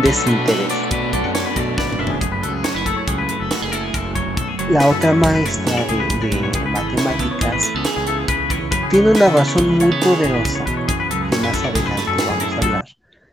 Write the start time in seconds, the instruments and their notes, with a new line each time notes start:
Already playing: clean electric guitar F#3 A3
0.04 fingered electric bass B1, overdriven electric guitar B2 F#3 B3 D4, clean electric guitar B2 A4 B4, kick, closed hi-hat
0.17 clean electric guitar A4
0.26 fingered electric bass B2, clean electric guitar D4 B4, closed hi-hat
0.48 clean electric guitar F#3 F#4 A4, snare, closed hi-hat
0.69 overdriven electric guitar B2 F#3 B3 D4, clean electric guitar A3 D5, closed hi-hat
0.91 fingered electric bass B2, clean electric guitar D4 B4, kick, closed hi-hat
1.13 fingered electric bass B1, clean electric guitar F#2 A4 D5, kick, closed hi-hat
1.23 fingered electric bass F#2, clean electric guitar F#5
1.34 clean electric guitar D4 C#5, snare, closed hi-hat
1.45 clean electric guitar B4
1.56 fingered electric bass B2, clean electric guitar A3 D5, kick, closed hi-hat
1.77 fingered electric bass G#1, clean electric guitar B2 B4 D5, kick, snare
1.92 mid tom
1.99 fingered electric bass F#1, clean electric guitar D4 E5
2.07 clean electric guitar G#4, floor tom
2.20 fingered electric bass F#1, clean electric guitar F#2 G#4, kick, closed hi-hat
2.32 clean electric guitar B4
2.43 fingered electric bass C#2, clean electric guitar F#3 A4, closed hi-hat
2.53 clean electric guitar G#4
2.64 clean electric guitar C#4 C#5, snare, closed hi-hat
2.75 fingered electric bass F#1, clean electric guitar E4 B4
2.86 clean electric guitar A3 A4, kick, closed hi-hat
2.96 clean electric guitar C#5
3.07 fingered electric bass C#2, clean electric guitar F#3 G#4, kick, closed hi-hat
3.18 clean electric guitar B4
3.29 clean electric guitar A3, closed hi-hat
3.40 fingered electric bass F#1, clean electric guitar A4
3.51 clean electric guitar F#4, snare, closed hi-hat
3.61 fingered electric bass F#1, clean electric guitar G#4
3.72 clean electric guitar E4 A4, closed hi-hat
3.83 clean electric guitar G#4
3.93 fingered electric bass F#1, clean electric guitar F#2 A4, kick, closed hi-hat
4.15 clean electric guitar F#3 C#5, kick, closed hi-hat
4.26 fingered electric bass F#1
4.37 fingered electric bass B1, clean electric guitar F#2 A4, kick, closed hi-hat
4.48 clean electric guitar G#4
4.58 fingered electric bass F#1, clean electric guitar F#3 C#5, closed hi-hat
4.80 clean electric guitar E4 B4, snare, closed hi-hat
4.90 fingered electric bass F#2, clean electric guitar A4
5.01 clean electric guitar A3 B4, closed hi-hat
5.13 clean electric guitar C#5
5.23 fingered electric bass F#1, clean electric guitar F#3, kick, snare, closed hi-hat
5.35 clean electric guitar B4
5.45 clean electric guitar A3 C#5, closed hi-hat
5.57 fingered electric bass F#2
5.67 clean electric guitar G#4 A4, snare, closed hi-hat
5.77 clean electric guitar C#5
5.89 fingered electric bass C#2, clean electric guitar E4 G#4, closed hi-hat
6.00 clean electric guitar B4
6.10 fingered electric bass F#1, clean electric guitar A2, kick, closed hi-hat
6.22 clean electric guitar C#5
6.32 fingered electric bass G#2, clean electric guitar B2 B4, kick, closed hi-hat
6.43 clean electric guitar C#5
6.53 fingered electric bass C#2, clean electric guitar C#3 G#4, kick, closed hi-hat
6.66 clean electric guitar B4
6.75 fingered electric bass G#1, clean electric guitar E3 A4, closed hi-hat
6.87 clean electric guitar G#4
6.97 clean electric guitar E4 C#5, snare, closed hi-hat
7.09 fingered electric bass C#2, clean electric guitar B4
7.19 clean electric guitar B3 A4, kick, closed hi-hat
7.31 clean electric guitar C#5
7.41 fingered electric bass G#1, clean electric guitar E3 G#4, kick, closed hi-hat
7.52 clean electric guitar B4
7.63 clean electric guitar A3, closed hi-hat
7.74 fingered electric bass C#2, clean electric guitar B3 A4
7.85 clean electric guitar G#4, snare, closed hi-hat
7.96 fingered electric bass C#2, clean electric guitar G#4
8.07 clean electric guitar E4 A4, closed hi-hat
8.18 clean electric guitar G#4
8.28 fingered electric bass C#2, clean electric guitar C#3 B4, kick, closed hi-hat
8.50 clean electric guitar E3 C#5, kick, closed hi-hat
8.62 fingered electric bass C#2
8.71 fingered electric bass F#2, clean electric guitar C#3 B4, kick, closed hi-hat
8.83 clean electric guitar G#4
8.94 fingered electric bass C#2, clean electric guitar E3 C#5, closed hi-hat
9.15 clean electric guitar E4 B4, snare, closed hi-hat
9.27 fingered electric bass C#3, clean electric guitar A4
9.37 clean electric guitar B3 B4, closed hi-hat
9.48 clean electric guitar C#5
9.57 fingered electric bass C#2, clean electric guitar E3, kick, closed hi-hat
9.69 clean electric guitar B4
9.80 clean electric guitar A3 C#5, closed hi-hat
9.92 fingered electric bass C#3, clean electric guitar B3
10.02 clean electric guitar G#4, snare, closed hi-hat
10.12 clean electric guitar C#5
10.23 fingered electric bass G#1, clean electric guitar E4 G#4, closed hi-hat
10.34 clean electric guitar B4
10.44 fingered electric bass C#2, clean electric guitar C#3, kick, closed hi-hat
10.55 clean electric guitar C#5
10.66 fingered electric bass B2, clean electric guitar E3 B4, kick, closed hi-hat
10.77 clean electric guitar C#5
10.88 clean electric guitar F#2 G#4, fingered electric bass F#2, kick, closed hi-hat
11.00 clean electric guitar B4
11.10 fingered electric bass C#2, clean electric guitar F#3 A4, closed hi-hat
11.21 clean electric guitar G#4
11.32 clean electric guitar C#4 C#5, snare, closed hi-hat
11.43 fingered electric bass F#2, clean electric guitar E4 B4
11.54 clean electric guitar A3 A4, kick, closed hi-hat
11.64 clean electric guitar C#5
11.75 fingered electric bass C#2, clean electric guitar F#3 G#4, kick, snare, closed hi-hat
11.86 clean electric guitar B4
11.97 clean electric guitar A3, snare, closed hi-hat
12.07 fingered electric bass F#2, clean electric guitar A4
12.18 clean electric guitar G#4, snare, closed hi-hat
12.30 fingered electric bass F#2, clean electric guitar G#4
12.40 clean electric guitar E4 A4, closed hi-hat
12.52 clean electric guitar G#4
12.61 clean electric guitar F#2 A4, fingered electric bass F#2, kick, closed hi-hat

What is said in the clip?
desinterés. La otra maestra de, de matemáticas tiene una razón muy poderosa que más adelante vamos a hablar